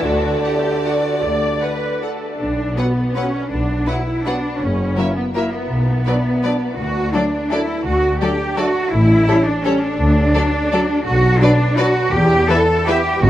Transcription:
0.03 0.36 D2 medium
0.03 0.37 D2 medium
0.03 2.03 D3 medium
0.03 0.39 F#4 medium
0.03 2.03 D5 medium
0.44 0.82 G4 medium
0.44 0.52 F#5 soft
0.85 1.23 F#4 medium
0.85 0.94 F#5 soft
1.23 1.55 D2 medium
1.23 1.55 D2 soft
1.23 1.62 D5 medium
1.62 2.03 B4 medium
1.62 1.70 F#5 soft
2.03 2.40 A4 soft
2.03 2.11 F#5 soft
2.40 2.71 B1 medium
2.40 2.75 D4 medium
2.77 2.85 F#3 soft
2.77 3.16 B3 medium
2.77 2.92 B3 medium
2.77 2.91 F#4 medium
2.77 2.86 B4 soft
2.77 2.86 F#5 medium
3.16 3.24 F#3 soft
3.16 3.29 B3 medium
3.16 3.52 C#4 medium
3.16 3.29 F#4 medium
3.16 3.24 B4 medium
3.16 3.24 F#5 medium
3.51 3.81 B1 medium
3.51 3.87 D4 medium
3.87 3.96 F#3 medium
3.87 4.01 B3 soft
3.87 4.26 E4 medium
3.87 4.01 F#4 soft
3.87 3.95 B4 medium
3.87 3.97 F#5 medium
4.26 4.34 F#3 soft
4.26 4.39 B3 medium
4.26 4.62 D4 medium
4.26 4.40 F#4 medium
4.26 4.34 B4 medium
4.26 4.34 F#5 medium
4.61 4.91 F#1 medium
4.61 5.17 C#4 medium
4.97 5.05 F#3 medium
4.97 5.12 A#3 medium
4.97 5.12 E4 soft
4.97 5.05 A#4 soft
4.97 5.07 E5 medium
5.18 5.25 B3 medium
5.35 5.43 F#3 medium
5.35 5.53 A#3 medium
5.35 5.49 A#3 medium
5.35 5.49 E4 medium
5.35 5.43 A#4 medium
5.35 5.44 E5 medium
5.54 6.79 B3 medium
5.71 6.00 B1 medium
6.06 6.15 F#3 medium
6.06 6.20 B3 medium
6.06 6.20 D4 medium
6.06 6.14 B4 medium
6.06 6.14 D5 medium
6.43 6.52 F#3 medium
6.43 6.56 B3 medium
6.43 6.57 D4 medium
6.43 6.51 B4 medium
6.43 6.52 D5 medium
6.79 7.09 D2 medium
6.79 7.14 F#4 medium
7.14 7.23 F#3 medium
7.14 7.29 A3 medium
7.14 7.28 D4 soft
7.14 7.52 D4 medium
7.14 7.22 A4 medium
7.14 7.23 D5 medium
7.51 7.60 F#3 medium
7.51 7.65 A3 medium
7.51 7.65 D4 medium
7.51 7.86 E4 medium
7.51 7.60 A4 medium
7.51 7.59 D5 medium
7.86 8.15 D2 medium
7.86 8.21 F#4 medium
8.21 8.29 F#3 medium
8.21 8.35 A3 medium
8.21 8.36 D4 medium
8.21 8.57 G4 medium
8.21 8.30 A4 medium
8.21 8.29 D5 medium
8.57 8.65 F#3 medium
8.57 8.71 A3 medium
8.57 8.71 D4 medium
8.57 8.93 F#4 loud
8.57 8.66 A4 medium
8.57 8.66 D5 medium
8.93 9.22 A1 medium
8.93 9.47 E4 loud
9.28 9.37 G3 medium
9.28 9.42 G3 medium
9.28 9.42 C#4 medium
9.28 9.37 A4 medium
9.28 9.36 C#5 medium
9.47 9.65 D4 medium
9.65 9.73 G3 medium
9.65 9.78 G3 medium
9.65 9.83 C#4 medium
9.65 9.78 C#4 medium
9.65 9.74 A4 medium
9.65 9.73 C#5 medium
9.83 11.07 D4 loud
10.00 10.29 D2 medium
10.34 10.43 F#3 medium
10.34 10.49 F#3 medium
10.34 10.49 D4 medium
10.34 10.43 A4 medium
10.34 10.42 D5 medium
10.71 10.80 F#3 medium
10.71 10.85 F#3 medium
10.71 10.85 D4 medium
10.71 10.81 A4 medium
10.71 10.79 D5 medium
11.06 11.36 B1 loud
11.06 11.41 F#4 loud
11.41 11.49 F#3 medium
11.41 11.55 F#3 medium
11.41 11.78 D4 loud
11.41 11.55 D4 medium
11.41 11.51 B4 medium
11.41 11.50 D5 medium
11.78 11.86 F#3 medium
11.78 11.91 F#3 medium
11.78 11.91 D4 medium
11.78 12.13 F#4 loud
11.78 11.87 B4 medium
11.78 11.86 D5 medium
12.13 12.43 E2 loud
12.13 12.50 G4 loud
12.50 12.58 E3 medium
12.50 12.64 B3 medium
12.50 12.64 E4 medium
12.50 12.88 A4 loud
12.50 12.58 B4 medium
12.50 12.58 E5 medium
12.87 12.95 E3 medium
12.87 13.00 B3 medium
12.87 13.00 E4 medium
12.87 13.23 G4 loud
12.87 12.96 B4 medium
12.87 12.97 E5 medium
13.23 13.29 A1 medium
13.23 13.29 A2 medium
13.23 13.29 F#4 loud

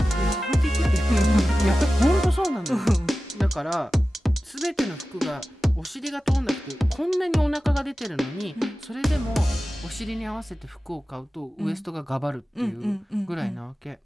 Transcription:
0.00 0.29 G#1 medium
0.00 0.31 G#3 medium
0.00 0.31 F#4 medium
0.00 0.31 A#4 medium
0.00 0.31 C5 medium
0.00 0.31 G#5 medium
0.00 kick medium
0.11 0.39 F4 loud
0.11 closed hi-hat medium
0.32 closed hi-hat medium
0.43 0.62 C5 medium
0.53 1.57 C#2 loud
0.53 1.57 C#4 medium
0.53 1.57 G#4 medium
0.53 1.57 C5 medium
0.53 1.57 D#5 medium
0.53 1.57 F5 loud
0.53 kick loud
0.53 closed hi-hat medium
0.64 0.83 C#5 medium
0.75 closed hi-hat medium
0.85 1.14 C#5 medium
0.85 kick medium
0.96 closed hi-hat medium
1.17 1.46 C5 medium
1.17 closed hi-hat soft
1.21 closed hi-hat medium
1.24 closed hi-hat medium
1.39 snare loud
1.39 closed hi-hat medium
1.49 1.78 A#4 loud
1.59 2.19 C#2 medium
1.59 2.21 C#4 medium
1.59 2.21 G#4 medium
1.59 2.21 C5 medium
1.59 2.21 D#5 medium
1.59 2.21 F5 loud
1.59 closed hi-hat medium
1.81 snare medium
1.81 closed hi-hat medium
2.02 2.21 F4 medium
2.02 closed hi-hat medium
2.23 kick loud
2.23 closed hi-hat medium
2.45 closed hi-hat medium
2.66 closed hi-hat medium
2.87 kick loud
2.87 closed hi-hat soft
2.91 closed hi-hat medium
2.94 closed hi-hat medium
3.09 snare loud
3.09 closed hi-hat medium
3.30 closed hi-hat medium
3.40 kick medium
3.51 closed hi-hat medium
3.72 closed hi-hat medium
3.94 kick loud
3.94 closed hi-hat medium
4.15 closed hi-hat medium
4.26 kick medium
4.36 closed hi-hat medium
4.58 closed hi-hat soft
4.61 closed hi-hat medium
4.65 closed hi-hat medium
4.79 snare loud
4.79 closed hi-hat medium
5.00 closed hi-hat medium
5.21 snare medium
5.21 closed hi-hat medium
5.43 closed hi-hat medium
5.64 kick loud
5.64 closed hi-hat medium
5.85 closed hi-hat medium
6.06 closed hi-hat medium
6.28 kick loud
6.28 closed hi-hat soft
6.31 closed hi-hat medium
6.35 closed hi-hat medium
6.49 snare loud
6.49 closed hi-hat medium
6.70 closed hi-hat medium
6.81 kick medium
6.91 closed hi-hat medium
7.13 closed hi-hat medium
7.34 kick loud
7.34 closed hi-hat medium
7.55 closed hi-hat medium
7.66 kick medium
7.76 closed hi-hat medium
7.98 closed hi-hat soft
8.01 closed hi-hat medium
8.05 closed hi-hat medium
8.19 snare loud
8.19 closed hi-hat medium
8.40 closed hi-hat medium
8.62 snare medium
8.62 closed hi-hat medium
8.83 closed hi-hat medium
9.04 9.16 C#2 loud
9.04 9.16 C#4 medium
9.04 9.16 G#4 medium
9.04 9.16 C5 medium
9.04 9.16 D#5 medium
9.04 9.16 F5 medium
9.04 kick loud
9.04 snare medium
9.04 impact medium
9.36 9.56 C#2 medium
9.36 9.52 C#4 medium
9.36 9.52 G#4 medium
9.36 9.52 C5 medium
9.36 9.52 D#5 medium
9.36 9.52 F5 loud
9.36 kick loud
9.36 crash medium

